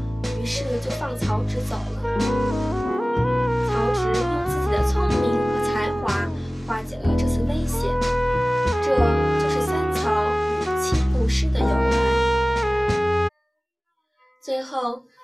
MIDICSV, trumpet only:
0, 0, Header, 1, 2, 480
1, 0, Start_track
1, 0, Tempo, 974026
1, 603, Time_signature, 4, 2, 24, 8
1, 6551, End_track
2, 0, Start_track
2, 0, Title_t, "Trumpet"
2, 0, Program_c, 0, 56
2, 1003, Note_on_c, 0, 70, 69
2, 1123, Note_on_c, 0, 71, 79
2, 1131, Note_off_c, 0, 70, 0
2, 1241, Note_on_c, 0, 63, 61
2, 1249, Note_off_c, 0, 71, 0
2, 1344, Note_on_c, 0, 66, 79
2, 1351, Note_off_c, 0, 63, 0
2, 1477, Note_on_c, 0, 70, 72
2, 1484, Note_off_c, 0, 66, 0
2, 1600, Note_on_c, 0, 71, 77
2, 1607, Note_off_c, 0, 70, 0
2, 1713, Note_on_c, 0, 70, 70
2, 1721, Note_off_c, 0, 71, 0
2, 1820, Note_on_c, 0, 68, 83
2, 1827, Note_off_c, 0, 70, 0
2, 1963, Note_on_c, 0, 66, 74
2, 1971, Note_off_c, 0, 68, 0
2, 2076, Note_on_c, 0, 65, 72
2, 2084, Note_off_c, 0, 66, 0
2, 2195, Note_on_c, 0, 66, 74
2, 2202, Note_off_c, 0, 65, 0
2, 2300, Note_on_c, 0, 68, 81
2, 2307, Note_off_c, 0, 66, 0
2, 2410, Note_off_c, 0, 68, 0
2, 2439, Note_on_c, 0, 68, 76
2, 3140, Note_off_c, 0, 68, 0
2, 3817, Note_on_c, 0, 71, 87
2, 4300, Note_on_c, 0, 68, 99
2, 4308, Note_off_c, 0, 71, 0
2, 4763, Note_off_c, 0, 68, 0
2, 4765, Note_on_c, 0, 66, 83
2, 4945, Note_on_c, 0, 68, 93
2, 4953, Note_off_c, 0, 66, 0
2, 5247, Note_off_c, 0, 68, 0
2, 5253, Note_on_c, 0, 66, 86
2, 5390, Note_off_c, 0, 66, 0
2, 5743, Note_on_c, 0, 70, 120
2, 6226, Note_on_c, 0, 68, 100
2, 6233, Note_off_c, 0, 70, 0
2, 6551, Note_off_c, 0, 68, 0
2, 6551, End_track
0, 0, End_of_file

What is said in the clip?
于是就放曹植走了。曹植用自己的聪明和才华化解了这次危险，这就是三曹与七步诗的由来。最后，